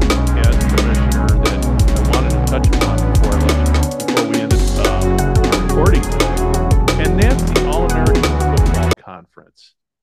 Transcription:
Already playing: C#3 G#3 C#4
0.01 snare
0.10 B1, snare, closed hi-hat
0.27 closed hi-hat
0.44 kick, closed hi-hat
0.52 snare, closed hi-hat
0.61 B1, closed hi-hat
0.69 closed hi-hat
0.78 snare, closed hi-hat
0.95 closed hi-hat
1.12 closed hi-hat
1.29 kick, closed hi-hat
1.46 snare, closed hi-hat
1.62 closed hi-hat
1.79 B1 D3 B3, kick, closed hi-hat
1.88 snare, closed hi-hat
1.96 closed hi-hat
2.05 closed hi-hat
2.13 snare, closed hi-hat
2.30 B1, closed hi-hat
2.47 closed hi-hat
2.64 kick, closed hi-hat
2.73 snare
2.81 A1, snare, closed hi-hat
2.98 closed hi-hat
3.15 kick, closed hi-hat
3.24 snare, closed hi-hat
3.32 D2, closed hi-hat
3.40 closed hi-hat
3.49 snare, closed hi-hat
3.66 D2, closed hi-hat
3.74 snare
3.83 closed hi-hat
3.91 closed hi-hat
4.00 closed hi-hat
4.08 snare
4.17 snare, closed hi-hat
4.34 snare, closed hi-hat
4.51 F#1 F#3 F#4 G#4, kick, closed hi-hat, crash
4.59 snare, closed hi-hat
4.68 closed hi-hat
4.76 closed hi-hat
4.85 F#4, snare, closed hi-hat
5.01 F#1 A3 E4 F#4, closed hi-hat
5.18 F#5, closed hi-hat
5.35 A3 E4 F#4 A4, kick, closed hi-hat
5.44 snare
5.52 E1, snare, closed hi-hat
5.69 F#4, closed hi-hat
5.86 A4, kick, closed hi-hat
5.95 snare, closed hi-hat
6.03 E1, closed hi-hat
6.12 closed hi-hat
6.20 G#4, snare, closed hi-hat
6.37 A3 E4 F#4, closed hi-hat
6.54 F#4, closed hi-hat
6.71 A4, kick, closed hi-hat
6.88 snare, closed hi-hat
7.05 F#4, closed hi-hat
7.22 E1 E3 B3 F#4, kick, closed hi-hat
7.30 snare, closed hi-hat
7.39 closed hi-hat
7.47 closed hi-hat
7.56 F#4, snare, closed hi-hat
7.73 E1 B3 E4 G#4, closed hi-hat
7.90 F#5, closed hi-hat
8.07 B3 E4 G#4, kick, closed hi-hat
8.15 snare
8.23 D2, snare, closed hi-hat
8.40 F#4, closed hi-hat
8.57 G#4, kick, closed hi-hat
8.66 snare, closed hi-hat
8.74 E2, closed hi-hat
8.83 closed hi-hat

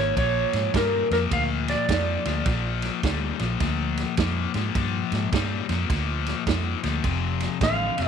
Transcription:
Already playing: G#1 D#3 A#3 C#5
0.17 A#1 A#2 F3 C#5, kick, ride
0.53 G#2, snare, ride
0.74 G2 A#2 G3 A#4, kick, snare, ride
1.11 F2 A#2 F3 A#4, snare, ride
1.31 D2 A#2 F3 F5, kick, ride
1.68 D5, snare, ride
1.89 F2 A#2 F3, kick, snare, ride
2.25 D2 A#2 F3, snare, ride
2.46 A#1 A#2 F3, kick, snare, ride
2.82 snare, ride
3.03 D2 A#2 G3, kick, snare, ride
3.39 A#1 A#2 F3, snare, ride
3.60 D2 A#2 F3, kick, snare, ride
3.97 snare, ride
4.17 F2 A#2 F3, kick, snare, ride
4.54 G#2 A#2 F3, snare, ride
4.75 G2 A#2 F3, kick, ride
5.12 G#2, snare, ride
5.32 G2 A#2 G3, kick, snare, ride
5.69 F2 A#2 F3, snare, ride
5.90 D2 A#2 F3, kick, snare, ride
6.26 snare, ride
6.47 F2 A#2 F3, kick, snare, ride
6.83 D2 A#2 F3, snare, ride
7.04 F1 F2 C3, kick, ride
7.40 snare, ride
7.61 A1 F2 D3 F5, kick, snare, ride
7.97 F1 F2 C3, snare, ride

